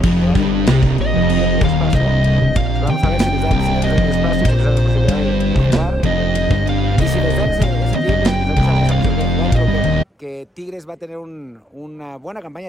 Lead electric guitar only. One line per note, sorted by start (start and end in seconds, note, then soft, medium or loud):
1.01 1.59 D#5 loud
1.65 1.95 F5 loud
1.95 2.56 D#5 loud
2.57 2.86 F5 loud
2.90 3.21 G5 medium
3.22 3.86 G5 loud
3.84 4.48 D#5 medium
4.49 6.01 C5 loud
6.06 6.64 D#5 loud
6.69 7.00 F5 loud
7.01 7.63 D#5 loud
7.64 7.92 F5 medium
7.95 8.27 D#5 medium
8.28 8.86 G5 loud
8.91 9.55 F5 loud
9.56 10.04 D#5 loud